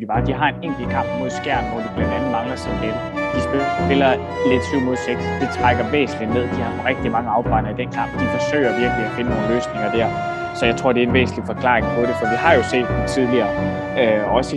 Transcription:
0.14 upright piano B1 B2 C#3 F#3 B3 D4, double bass B1
0.63 violin section C#4
0.67 bandoneon C#5
0.83 upright piano F#1 F#2 C#3 F#3 B3 D4, double bass F#1, violin section D4
0.88 bandoneon D5
1.31 violin section F#4, bandoneon F#5
1.52 double bass B1, upright piano B1 B2 C#3 F#3 B3 D4
1.76 violin section E4, bandoneon E5
1.97 double bass E2, upright piano E2 D3 E3 G3 B3 E4, violin section D4
2.02 bandoneon D5
2.44 violin section E4, bandoneon E5
2.65 double bass B1, upright piano B1 B2 D3 G3 B3 E4
3.13 violin section D4, bandoneon D5
3.33 upright piano E2 D3 E3 G3 B3 E4, double bass E2
3.57 violin section F4, bandoneon F5
3.78 upright piano F2 C#3 F3 G#3 B3 F4, double bass F2
4.02 violin section G#4, bandoneon G#5
4.26 violin section B4
4.30 bandoneon B5
4.45 upright piano F2 C#3 F3 G#3 B3 F4, double bass F2
4.70 violin section A#4, bandoneon A#5
4.92 violin section G#4, bandoneon G#5
5.14 upright piano F2 C#3 F3 G#3 B3 F4, double bass F2, violin section G#4
5.19 bandoneon G#5
5.40 violin section F#4, bandoneon F#5
5.46 violin section F4, bandoneon F5
5.52 violin section F#4
5.57 upright piano F#2 D3 F#3 B3 F#4, bandoneon F#5
5.61 double bass F#1
5.83 violin section E4, bandoneon E5
6.06 violin section D4, bandoneon D5
6.28 double bass F#1, upright piano F#2 D3 F#3 B3 F#4, violin section C#4, bandoneon C#5
6.51 double bass F#1, upright piano F#2 C#3 F#3 A#3 F#4
6.98 upright piano C#2 C#3 F#3 A#3 F#4, double bass C#2
7.44 double bass B1, upright piano B1 B2 C#3 F#3 B3 D4
7.91 violin section C#4, bandoneon C#5
8.13 upright piano F#1 F#2 C#3 F#3 B3 D4, double bass F#1, violin section D4
8.18 bandoneon D5
8.62 violin section F#4, bandoneon F#5
8.81 double bass B1, upright piano B1 B2 C#3 F#3 B3 D4
9.05 violin section E4, bandoneon E5
9.26 double bass C#2, upright piano C#2 C#3 F3 G#3 F4, violin section D#4, bandoneon D#5
9.74 violin section F4, bandoneon F5
9.94 upright piano G#1 G#2 C#3 F3 G#3 F4, double bass G#1
10.61 upright piano C#2 C#3 F3 G#3 F4, double bass C#2
11.08 double bass F#1, upright piano F#2 C#3 F#3 A#3 F#4
11.56 violin section C#4, bandoneon C#5
11.77 double bass C#2, upright piano C#2 C#3 F#3 A#3 F#4, violin section D4, bandoneon D5
12.01 violin section E4, bandoneon E5
12.24 violin section F#4, bandoneon F#5
12.45 double bass F#1, upright piano F#2 C#3 F#3 A#3 F#4
12.71 violin section E4, bandoneon E5
12.82 violin section D4, bandoneon D5
12.89 double bass B1, upright piano B1 B2 D3 F#3 B3 F#4
13.57 upright piano F#1 F#2 D3 F#3 B3 F#4, double bass F#1
14.26 upright piano B1 B2 D3 F#3 B3 F#4, double bass B1

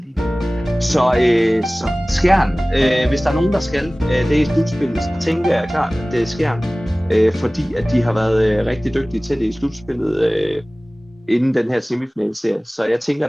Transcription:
0.17 upright bass A#1, nylon-string guitar A#2 F3 A3 D4, grand piano A#4, kick, snare
0.40 nylon-string guitar F3 A3 D4, cross-stick, snare
0.65 upright bass A#1, grand piano D5, snare
0.89 nylon-string guitar F3 A3 D4, kick, snare
1.13 upright bass F2, nylon-string guitar F2 F3 A3 D4, grand piano F5, kick, cross-stick, snare
1.37 snare
1.61 grand piano G5, snare
1.85 upright bass G1, grand piano F5, kick, snare
2.08 upright bass F1, nylon-string guitar F2 D#3 A3 C4, kick, cross-stick, snare
2.32 snare
2.57 upright bass F1, grand piano F5, snare
2.80 nylon-string guitar D#3 A3 C4, grand piano D#5, kick, cross-stick, snare
3.04 upright bass C2, nylon-string guitar C3, grand piano D5, kick, snare
3.28 grand piano C5, snare
3.52 nylon-string guitar D#3 A3 C4, cross-stick, snare
3.76 upright bass F1, kick, snare
4.00 upright bass A#1, nylon-string guitar A#2 F3 A3 D4, grand piano A#4, kick, snare
4.24 nylon-string guitar F3 A3 D4, cross-stick, snare
4.47 upright bass A#1, grand piano D5, snare
4.71 nylon-string guitar F3 A3 D4, kick, snare
4.95 upright bass F2, nylon-string guitar F2 F3 A3 D4, grand piano F5, kick, cross-stick, snare
5.20 snare
5.44 grand piano G5, snare
5.67 upright bass A#1, grand piano F5, kick, snare
5.90 upright bass A#1, nylon-string guitar A#2 F3 A3 D4, kick, cross-stick, snare
6.15 snare
6.39 upright bass A#1, snare
6.62 nylon-string guitar F3 A3 D4, kick, cross-stick, snare
6.86 upright bass F2, kick, snare
7.10 snare
7.34 nylon-string guitar F3 A3 D4, cross-stick, snare
7.58 upright bass A#1, kick, snare
7.77 nylon-string guitar A#2
7.81 upright bass A#1, nylon-string guitar F3
7.85 nylon-string guitar A3, grand piano D5
7.92 nylon-string guitar D4

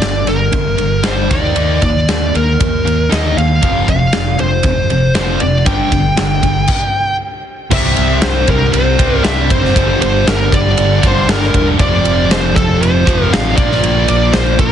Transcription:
Already playing: lead electric guitar D5
0.00 fingered electric bass G1, distorted electric guitar G2 D3, snare, ride
0.26 fingered electric bass G1, distorted electric guitar G2 D3, lead electric guitar A#4, snare, ride
0.52 fingered electric bass G1, distorted electric guitar G2 D3, kick, ride
0.77 fingered electric bass G1, distorted electric guitar G2 D3, ride
1.03 fingered electric bass G1, distorted electric guitar G2 D3 G3, lead electric guitar C5, snare, ride
1.30 fingered electric bass D#2, distorted electric guitar D#3 A#3 D#4, lead electric guitar D5, kick, snare, ride
1.56 fingered electric bass D#2, distorted electric guitar D#3 A#3 D#4, ride
1.82 fingered electric bass D#2, distorted electric guitar D#3 A#3, lead electric guitar D5, kick, ride
2.08 fingered electric bass D#2, distorted electric guitar D#3 A#3, snare, ride
2.35 fingered electric bass D#2, distorted electric guitar D#3 A#3, lead electric guitar A#4, ride
2.60 fingered electric bass D#2, distorted electric guitar D#3 A#3, kick, ride
2.85 fingered electric bass D#2, distorted electric guitar D#3 A#3, ride
3.09 fingered electric bass D#2, distorted electric guitar D#3 A#3 D#4, lead electric guitar D#5, snare, ride
3.36 fingered electric bass D#2, distorted electric guitar D#3 A#3, lead electric guitar F5, ride
3.61 fingered electric bass F1, distorted electric guitar F2 C3 F3, kick, ride
3.87 fingered electric bass F1, distorted electric guitar F2 C3, lead electric guitar F5, kick, ride
4.13 fingered electric bass F1, distorted electric guitar F2 C3, snare, ride
4.39 fingered electric bass F1, distorted electric guitar F2 C3, lead electric guitar C5, ride
4.63 fingered electric bass F1, distorted electric guitar F2 C3, kick, ride
4.90 fingered electric bass F1, distorted electric guitar F2 C3, ride
5.15 fingered electric bass F1, distorted electric guitar F2 C3 F3, lead electric guitar C5, snare, ride
5.40 fingered electric bass F1, distorted electric guitar F2 C3, lead electric guitar D5, ride
5.65 fingered electric bass G1, distorted electric guitar G2 D3 G3, lead electric guitar G5, kick, ride
5.92 fingered electric bass G1, distorted electric guitar G2 D3, kick, ride
6.16 fingered electric bass G1, distorted electric guitar G2 D3, snare, ride
6.42 fingered electric bass G1, distorted electric guitar G2 D3, kick, ride
6.67 kick, crash
7.71 fingered electric bass C2, distorted electric guitar C3 G3 C4, lead electric guitar E5, kick, crash
7.96 fingered electric bass C2, ride
8.22 fingered electric bass C2, lead electric guitar C5, snare, ride
8.47 fingered electric bass C2, lead electric guitar A#4, kick, ride
8.73 fingered electric bass C2, lead electric guitar C5, ride
8.98 fingered electric bass C2, distorted electric guitar C3 G3 C4, kick, ride
9.15 lead electric guitar A#4
9.23 fingered electric bass C2, distorted electric guitar C3 G3 C4, lead electric guitar E5, snare, ride
9.50 fingered electric bass F#1, lead electric guitar C5, kick, ride
9.65 snare
9.75 fingered electric bass G1, distorted electric guitar G2 D3 G3, kick, ride
10.02 fingered electric bass G1, lead electric guitar C5, ride
10.27 fingered electric bass G1, lead electric guitar A#4, snare, ride
10.52 fingered electric bass G1, lead electric guitar D5, kick, ride
10.77 fingered electric bass G1, ride
11.01 fingered electric bass G1, distorted electric guitar G2 D3 G3, kick, ride
11.07 lead electric guitar C5
11.26 fingered electric bass G1, distorted electric guitar G2 D3 G3, snare, ride
11.31 lead electric guitar A#4
11.42 snare
11.54 fingered electric bass E1, kick, ride
11.77 fingered electric bass F1, distorted electric guitar F2 C3 F3, lead electric guitar D5, kick, ride
12.04 fingered electric bass F1, ride
12.29 fingered electric bass F1, lead electric guitar C5, snare, ride
12.56 fingered electric bass F1, lead electric guitar A4, kick, ride
12.81 fingered electric bass F1, lead electric guitar C5, ride
13.05 fingered electric bass F1, distorted electric guitar F2 C3 F3, kick, ride
13.29 fingered electric bass A1, distorted electric guitar F2 C3 F3, lead electric guitar F5, ride
13.34 snare
13.56 fingered electric bass A#1, distorted electric guitar A#2 F3 A#3, lead electric guitar D5, kick, ride
13.72 snare
13.83 fingered electric bass A#1, ride
14.08 fingered electric bass A#1, lead electric guitar D5, ride
14.33 fingered electric bass A#1, lead electric guitar C5, snare, ride
14.59 fingered electric bass A#1, lead electric guitar A#4, kick, ride

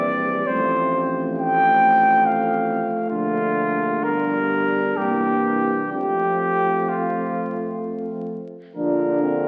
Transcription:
Already playing: tuba A#1, euphonium E3, trombone section G3, french horn section C4, cornet D5
0.47 tuba A1, euphonium F3, trombone section A3, cornet C5
1.38 cornet G5
2.26 cornet F5
3.10 tuba A#1, euphonium D3, french horn section D4, cornet F4
4.02 tuba G1, trombone section G3, cornet A#4
4.95 tuba C2, euphonium E3, trombone section A#3, cornet G4
5.92 tuba F2, euphonium F3, trombone section A3, french horn section C4, cornet G4
6.89 cornet F4
8.75 tuba A#1, euphonium D3, trombone section D4, french horn section F4, cornet A#4
9.22 trombone section C4

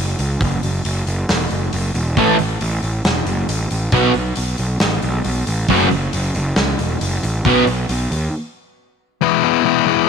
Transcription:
Already playing: picked electric bass F#1
0.19 picked electric bass C#2, open hi-hat
0.41 picked electric bass F#1, kick, open hi-hat
0.63 picked electric bass F#1, open hi-hat
0.85 picked electric bass F#1, open hi-hat
1.06 picked electric bass F#1, open hi-hat
1.29 picked electric bass E1, snare, open hi-hat
1.51 picked electric bass F#1, open hi-hat
1.73 picked electric bass F#1, open hi-hat
1.94 picked electric bass E1, open hi-hat
2.17 picked electric bass A1, overdriven electric guitar A2 E3 A3 C#4 A4, kick, open hi-hat
2.39 picked electric bass A1, open hi-hat
2.61 picked electric bass A1, open hi-hat
2.83 picked electric bass A1, open hi-hat
3.04 picked electric bass E1, snare, open hi-hat
3.26 picked electric bass F#1, open hi-hat
3.49 picked electric bass A1, open hi-hat
3.71 picked electric bass A1, open hi-hat
3.92 picked electric bass B1, overdriven electric guitar B2 F#3 B3 D#4 F#4, kick, open hi-hat
4.14 picked electric bass B1, open hi-hat
4.36 picked electric bass B1, open hi-hat
4.58 picked electric bass B1, open hi-hat
4.80 picked electric bass A1, snare, open hi-hat
5.02 picked electric bass B1, open hi-hat
5.24 picked electric bass B1, open hi-hat
5.47 picked electric bass A1, open hi-hat
5.68 picked electric bass F#1, overdriven electric guitar F#2 C#3 F#3 A3 C#4 F#4, kick, open hi-hat
5.91 picked electric bass F#1, open hi-hat
6.13 picked electric bass F#1, open hi-hat
6.35 picked electric bass F#1, open hi-hat
6.56 picked electric bass C#2, snare, open hi-hat
6.79 picked electric bass E1, open hi-hat
7.01 picked electric bass F#1, open hi-hat
7.23 picked electric bass A1, open hi-hat
7.45 picked electric bass B1, overdriven electric guitar B2 F#3 B3 C#4 F#4, kick, open hi-hat
7.67 picked electric bass B1, open hi-hat
7.89 picked electric bass B1, open hi-hat
8.11 picked electric bass D#2, open hi-hat
9.21 overdriven electric guitar E2 B2 E3 G#3 B3 E4
9.43 overdriven electric guitar E2 B2 E3 G#3 B3 E4
9.65 overdriven electric guitar E2 B2 E3 G#3 B3 E4
9.85 overdriven electric guitar E2 B2 E3 G#3 B3 E4

